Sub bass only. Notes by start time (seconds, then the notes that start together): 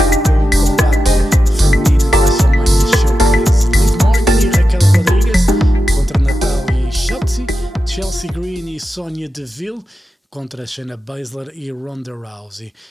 0.00 F1
0.52 F1
1.06 F1
1.59 G1
2.13 G1
2.66 G1
3.20 G1
3.73 G1
4.27 G1
4.81 G2
5.34 F1
5.88 F1
6.41 F1
6.95 F1
7.49 F1
8.02 F1
8.56 F1
9.09 F1
9.63 F1